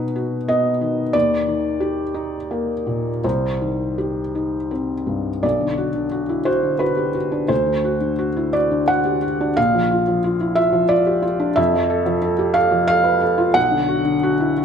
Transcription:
0.00 1.10 B2 medium
0.00 0.49 B3 soft
0.00 0.35 D#4 soft
0.00 0.48 B4 medium
0.16 0.68 F#4 soft
0.48 1.01 B3 soft
0.48 1.14 D#5 medium
0.81 1.14 D#3 soft
1.13 3.20 D#2 medium
1.13 3.23 D5 medium
1.48 2.02 D#3 soft
1.80 2.36 G4 medium
2.14 2.72 D#4 soft
2.51 3.09 A#3 soft
2.87 3.24 A#2 soft
3.24 5.40 C2 medium
3.24 4.71 C5 medium
3.61 4.20 D#3 soft
3.98 4.56 G4 soft
4.35 4.93 D#4 soft
4.71 5.29 C4 soft
5.07 5.43 G2 soft
5.43 7.46 B1 medium
5.43 6.47 D5 medium
5.60 5.89 D3 soft
5.78 6.06 F#4 soft
5.95 6.23 D3 soft
6.11 6.40 F#4 soft
6.29 6.47 E4 soft
6.45 6.74 F#4 soft
6.45 6.81 C5 medium
6.63 6.91 D3 soft
6.79 7.08 F#4 soft
6.79 7.49 B4 medium
6.97 7.15 G4 soft
7.15 7.43 F#4 soft
7.32 7.49 D4 soft
7.48 9.52 D2 medium
7.48 8.53 C5 medium
7.66 7.94 D3 soft
7.84 8.12 F#4 medium
8.01 8.29 D3 soft
8.19 8.47 F#4 medium
8.37 8.54 E4 soft
8.53 8.81 F#4 medium
8.53 8.88 D5 medium
8.71 8.99 D3 soft
8.88 9.16 F#4 medium
8.88 9.56 F#5 medium
9.05 9.22 G4 soft
9.22 9.50 F#4 medium
9.41 9.57 D4 medium
9.57 11.54 A#1 medium
9.57 10.58 F5 medium
9.75 10.01 F3 medium
9.91 10.18 F4 medium
10.08 10.35 F3 soft
10.24 10.51 F4 medium
10.40 10.58 E4 medium
10.55 10.84 F4 medium
10.55 10.90 E5 medium
10.73 11.00 F3 medium
10.89 11.17 F4 medium
10.89 11.56 D5 medium
11.07 11.24 G4 medium
11.22 11.50 F4 medium
11.40 11.57 D4 medium
11.56 13.51 F2 medium
11.56 12.55 E5 medium
11.73 12.00 F3 medium
11.90 12.17 A4 medium
12.06 12.33 F3 medium
12.22 12.49 A4 medium
12.39 12.56 G4 medium
12.54 12.82 A4 medium
12.54 12.86 F5 medium
12.71 12.98 F3 medium
12.88 13.15 A4 medium
12.88 13.55 F5 loud
13.04 13.21 B4 medium
13.21 13.49 A4 medium
13.38 13.55 F4 medium
13.54 14.65 B1 medium
13.54 14.65 F#5 loud
13.71 13.99 D3 medium
13.88 14.16 F#4 medium
14.05 14.33 D3 medium
14.23 14.51 F#4 medium
14.40 14.57 E4 medium
14.57 14.65 F#4 medium

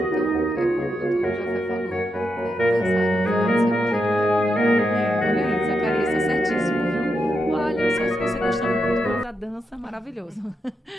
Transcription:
0.00 0.13 F#4 medium
0.00 0.52 D#5 medium
0.11 0.22 D#2 medium
0.11 0.23 B3 soft
0.11 0.56 D#4 medium
0.11 0.17 F#5 soft
0.34 0.44 D#2 soft
0.34 0.44 B3 soft
0.34 0.40 F#5 soft
0.56 0.66 C#2 soft
0.56 0.67 B3 soft
0.56 0.78 F4 medium
0.56 1.25 C#5 medium
0.56 0.62 F5 soft
0.78 0.89 C#2 soft
0.78 0.89 B3 soft
0.78 0.84 G#4 medium
0.78 0.84 F5 soft
0.91 0.96 F#4 medium
1.00 1.11 C#2 soft
1.00 1.11 B3 soft
1.00 1.23 F4 medium
1.00 1.07 F5 soft
1.22 1.34 F#2 medium
1.22 1.34 A#3 soft
1.22 1.90 F#4 medium
1.22 1.91 A#4 soft
1.22 1.28 F#5 soft
1.45 1.56 F#2 soft
1.45 1.56 A#3 soft
1.45 1.51 F#5 soft
1.69 1.79 F#2 soft
1.69 1.79 A#3 soft
1.69 1.75 F#5 soft
1.91 2.01 F#2 soft
1.91 2.02 A#3 soft
1.91 2.01 C#5 medium
1.91 2.12 F#5 medium
2.14 2.24 F#2 soft
2.14 2.25 A#3 soft
2.14 2.58 B4 medium
2.14 2.38 G#5 medium
2.37 2.47 F#2 soft
2.37 2.47 A#3 soft
2.37 2.59 A#5 medium
2.59 2.83 A#2 medium
2.59 2.69 A#3 medium
2.59 2.83 A#3 medium
2.59 2.69 A#4 medium
2.81 3.25 F#2 medium
2.81 3.27 F#3 medium
2.81 3.28 F#3 medium
2.81 3.28 F#4 medium
3.25 3.49 G#2 medium
3.25 3.49 G#3 medium
3.25 3.50 G#3 medium
3.25 3.47 G#4 medium
3.25 3.92 A#5 medium
3.48 3.69 A#2 medium
3.48 3.70 A#3 medium
3.48 3.58 A#4 medium
3.70 3.91 A#2 medium
3.70 3.80 A#3 medium
3.70 3.92 A#4 medium
3.90 4.58 G#2 medium
3.90 4.55 G#3 medium
3.90 4.58 G#3 medium
3.90 4.58 G#4 medium
3.90 4.56 G#5 medium
4.56 4.79 A#2 medium
4.56 4.77 A#3 medium
4.56 4.78 A#3 medium
4.56 4.80 A#4 medium
4.56 6.51 F#5 medium
4.78 5.20 G#2 medium
4.78 5.20 G#3 medium
4.78 5.21 G#4 medium
5.21 6.45 D#2 medium
5.21 5.34 D#3 medium
5.21 5.34 A#3 medium
5.21 5.31 F#4 medium
5.32 5.44 F#3 medium
5.32 5.45 D#4 soft
5.43 5.56 D#3 soft
5.43 5.54 A#3 soft
5.43 5.85 D#4 medium
5.53 5.64 F#3 medium
5.53 5.63 D#4 soft
5.63 5.76 D#3 medium
5.63 5.75 A#3 medium
5.74 5.87 F#3 soft
5.74 5.86 D#4 soft
5.84 5.98 D#3 medium
5.84 5.96 A#3 soft
5.84 6.08 F4 medium
5.94 6.06 F#3 soft
5.94 6.05 D#4 soft
6.06 6.18 D#3 medium
6.06 6.18 A#3 medium
6.06 6.28 F#4 medium
6.16 6.30 F#3 soft
6.16 6.28 D#4 soft
6.26 6.40 D#3 soft
6.26 6.39 A#3 soft
6.26 6.48 F#4 medium
6.37 6.49 F#3 soft
6.37 6.47 D#4 soft
6.47 7.16 D2 medium
6.47 6.61 D3 medium
6.47 6.60 A#3 medium
6.47 7.12 F4 medium
6.47 7.13 F5 medium
6.58 6.72 F3 medium
6.58 6.71 D4 soft
6.69 6.82 D3 soft
6.69 6.82 A#3 soft
6.80 6.92 F3 medium
6.80 6.91 D4 soft
6.92 7.04 D3 soft
6.92 7.04 A#3 medium
7.02 7.13 F3 soft
7.02 7.13 D4 soft
7.13 7.78 D#2 medium
7.13 7.25 D#3 soft
7.13 7.26 A#3 medium
7.13 7.37 G#5 medium
7.24 7.36 F#3 soft
7.24 7.37 D#4 soft
7.35 7.47 D#3 medium
7.35 7.47 A#3 soft
7.35 7.56 F#5 medium
7.46 7.55 F#3 soft
7.46 7.56 D#4 soft
7.56 7.68 D#3 soft
7.56 7.68 A#3 soft
7.56 7.63 D#5 medium
7.67 7.76 F#3 soft
7.67 7.77 D#4 soft
7.77 7.88 A#2 medium
7.77 7.87 F#3 medium
7.77 7.87 A#3 medium
7.77 7.99 A#4 medium
7.77 9.06 C#5 medium
7.98 8.09 A#2 medium
7.98 8.08 F#3 soft
7.98 8.08 A#3 medium
7.98 8.09 C#5 medium
8.10 8.15 D#5 medium
8.19 8.29 A#2 medium
8.19 8.30 F#3 soft
8.19 8.29 A#3 soft
8.19 8.30 E5 medium
8.41 8.50 A#2 medium
8.41 8.50 F#3 soft
8.41 8.50 A#3 soft
8.41 8.51 F#5 medium
8.62 8.72 A#2 medium
8.62 8.72 F#3 medium
8.62 8.72 A#3 soft
8.62 9.07 E5 medium
8.83 8.93 A#2 medium
8.83 8.93 F#3 soft
8.83 8.94 A#3 soft
9.04 9.15 G#2 medium
9.04 9.15 G#3 soft
9.04 9.14 B3 soft
9.04 9.23 B4 medium
9.04 9.23 D#5 medium

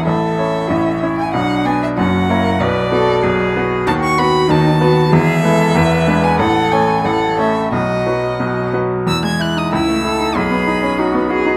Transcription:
0.05 0.38 A1 medium
0.05 0.38 A2 medium
0.05 0.72 A4 medium
0.05 1.15 E5 loud
0.38 0.67 C#4 medium
0.38 0.67 E4 soft
0.38 0.68 C#5 medium
0.70 1.01 A1 medium
0.70 1.01 A2 medium
0.70 1.04 C#4 medium
1.03 1.31 C#4 medium
1.03 1.36 E4 medium
1.03 1.31 E4 medium
1.03 1.31 C#5 medium
1.18 1.33 G#5 medium
1.33 1.64 B1 medium
1.33 1.64 B2 medium
1.33 1.99 D4 medium
1.33 1.66 F#5 loud
1.65 1.94 B3 medium
1.65 1.94 D4 medium
1.65 1.94 D5 medium
1.65 1.81 G#5 loud
1.83 1.89 E5 medium
1.97 2.28 F#1 medium
1.97 2.28 F#2 medium
1.97 2.30 F#4 medium
1.97 2.62 F#5 loud
2.29 2.57 A#3 medium
2.29 2.58 E4 medium
2.29 2.60 A#4 medium
2.29 2.58 C#5 medium
2.60 2.91 B1 medium
2.60 2.91 B2 medium
2.60 2.91 B4 medium
2.60 3.56 D5 loud
2.92 3.21 B3 medium
2.92 3.21 F#4 medium
2.92 3.24 A4 medium
2.92 3.21 B4 medium
3.23 3.55 B1 medium
3.23 3.55 B2 medium
3.23 3.87 G#4 medium
3.56 3.84 B3 medium
3.56 3.84 F#4 medium
3.56 3.84 B4 medium
3.86 4.17 D#2 medium
3.86 4.17 D#3 medium
3.86 4.50 F#4 medium
3.86 3.93 A5 loud
4.03 4.19 C#6 loud
4.18 4.46 B3 medium
4.18 4.46 F#4 medium
4.18 4.47 B4 medium
4.18 4.51 B5 loud
4.49 4.80 D#2 medium
4.49 4.79 D#3 medium
4.49 4.80 D#4 medium
4.49 5.14 A5 loud
4.80 5.09 B3 medium
4.80 5.11 F#4 medium
4.80 5.09 F#4 medium
4.80 5.09 B4 medium
5.12 5.43 E1 medium
5.12 5.43 E2 medium
5.12 5.42 G#4 medium
5.12 6.25 E5 loud
5.43 5.72 G#3 medium
5.43 5.72 E4 medium
5.43 5.77 A4 loud
5.43 5.73 B4 medium
5.75 6.06 E1 medium
5.75 6.06 E2 medium
5.75 6.40 B4 loud
6.07 6.36 G#3 medium
6.07 6.36 D4 medium
6.07 6.36 B4 medium
6.24 6.39 G#5 loud
6.38 6.71 A1 medium
6.38 6.71 A2 medium
6.38 7.03 A4 loud
6.38 6.73 F#5 loud
6.71 7.02 A3 medium
6.71 7.02 C#4 medium
6.71 7.02 C#5 medium
6.71 7.06 G#5 loud
7.04 7.37 A1 medium
7.04 7.37 A2 medium
7.04 7.71 A4 medium
7.04 7.38 F#5 loud
7.38 7.69 A3 medium
7.38 7.69 C#4 medium
7.38 7.69 C#5 medium
7.38 7.72 E5 medium
7.72 8.06 B1 medium
7.72 8.05 B2 medium
7.72 8.72 F#4 medium
7.72 8.72 D#5 loud
8.07 8.37 F#3 medium
8.07 8.37 F#4 medium
8.07 8.38 B4 medium
8.40 8.73 B1 medium
8.40 8.73 B2 medium
8.74 9.04 F#3 soft
8.74 9.04 F#4 medium
8.74 9.04 B4 medium
9.07 9.70 E2 medium
9.07 9.22 E6 loud
9.23 9.49 G#3 medium
9.23 9.42 G#6 medium
9.40 9.66 E4 medium
9.40 9.59 F#6 loud
9.57 9.72 D#4 medium
9.57 9.72 D#6 medium
9.72 10.34 C#2 medium
9.72 10.02 E4 medium
9.72 10.37 E6 loud
9.88 10.14 A3 medium
10.04 10.29 E4 medium
10.04 10.35 A4 medium
10.20 10.36 D#4 medium
10.35 11.57 B1 medium
10.35 11.00 G#4 medium
10.35 11.30 B5 loud
10.51 10.76 B3 medium
10.67 10.92 D#4 medium
10.83 10.98 C#4 medium
10.98 11.24 D#4 medium
10.98 11.29 F#4 medium
11.14 11.40 B3 medium
11.30 11.55 F#4 medium
11.30 11.57 G#4 loud
11.46 11.57 D#4 medium

